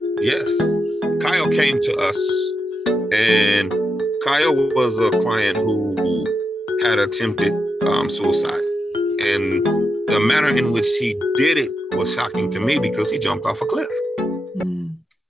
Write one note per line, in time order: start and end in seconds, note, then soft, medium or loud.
0.18 0.28 G#4 medium
0.46 0.56 F4 medium
0.60 0.77 E3 loud
0.60 0.78 G#3 medium
0.60 0.78 B3 medium
0.60 0.70 G#4 loud
0.60 0.78 G#4 loud
1.02 1.41 E3 medium
1.02 1.41 G#3 medium
1.02 1.42 B3 medium
1.02 1.13 G#4 medium
1.02 1.42 G#4 medium
1.44 1.71 E3 medium
1.44 1.71 G#3 medium
1.44 1.71 B3 medium
1.44 1.55 G#4 medium
1.44 1.71 G#4 medium
1.73 1.83 G#4 medium
2.15 2.26 F#4 medium
2.29 2.69 F#4 medium
2.86 3.04 F#3 loud
2.86 3.04 B3 medium
2.86 3.04 D4 medium
2.86 2.97 A4 loud
2.86 3.04 A4 loud
3.28 3.67 F#3 medium
3.28 3.68 B3 medium
3.28 3.68 D4 medium
3.28 3.39 A4 medium
3.28 3.68 A4 medium
3.71 3.97 F#3 medium
3.71 3.97 B3 medium
3.71 3.97 D4 medium
3.71 3.81 A4 medium
3.71 3.97 A4 medium
4.00 4.10 A4 medium
4.42 4.52 F#4 medium
4.70 4.81 A4 medium
4.98 5.09 F#4 medium
5.12 5.30 F#3 loud
5.12 5.30 A3 medium
5.12 5.30 C#4 medium
5.12 5.23 A4 loud
5.12 5.31 A4 loud
5.55 5.94 F#3 medium
5.55 5.94 A3 medium
5.55 5.94 C#4 medium
5.55 5.65 A4 medium
5.55 5.94 A4 medium
5.97 6.24 F#3 medium
5.97 6.24 A3 medium
5.97 6.24 C#4 medium
5.97 6.08 A4 medium
5.97 6.24 A4 medium
6.26 6.36 A4 medium
6.68 6.79 F#4 medium
6.82 7.22 F#4 medium
7.38 7.57 F3 medium
7.38 7.57 G#3 medium
7.38 7.57 C#4 medium
7.38 7.49 G#4 loud
7.38 7.57 G#4 loud
7.81 8.20 F3 medium
7.81 8.21 G#3 medium
7.81 8.21 C#4 medium
7.81 7.92 G#4 medium
7.81 8.21 G#4 medium
8.24 8.50 F3 medium
8.24 8.50 G#3 medium
8.24 8.50 C#4 medium
8.24 8.34 G#4 medium
8.24 8.50 G#4 medium
8.52 8.63 G#4 medium
8.95 9.05 F4 medium
9.23 9.33 G#4 medium
9.51 9.62 F4 medium
9.65 9.83 E3 loud
9.65 9.83 G#3 medium
9.65 9.83 B3 medium
9.65 9.76 G#4 loud
9.65 9.83 G#4 loud
10.08 10.47 E3 medium
10.08 10.47 G#3 medium
10.08 10.47 B3 medium
10.08 10.18 G#4 medium
10.08 10.47 G#4 medium
10.50 10.76 E3 medium
10.50 10.76 G#3 medium
10.50 10.76 B3 medium
10.50 10.61 G#4 medium
10.50 10.77 G#4 medium
10.79 10.89 G#4 medium
11.21 11.32 F#4 medium
11.35 11.75 F#4 medium
11.91 12.09 F#3 medium
11.91 12.10 B3 medium
11.91 12.10 D4 medium
11.91 12.02 A4 medium
11.91 12.10 A4 loud
12.34 12.73 F#3 medium
12.34 12.73 B3 medium
12.34 12.73 D4 medium
12.34 12.73 A4 medium
12.34 12.45 A4 medium
12.62 12.73 C#5 medium
12.76 13.03 F#3 medium
12.76 13.03 B3 medium
12.76 13.03 D4 medium
12.76 13.03 A4 medium
12.76 12.87 B4 medium
13.05 13.45 A4 medium
13.62 13.72 A4 medium
13.90 14.00 B4 medium
14.18 14.36 F#3 medium
14.18 14.36 A3 medium
14.18 14.36 C#4 medium
14.18 14.36 A4 loud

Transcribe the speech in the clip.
Yes. Kyle came to us, and Kyle was a client who had attempted um, suicide. And the manner in which he did it was shocking to me because he jumped off a cliff mm.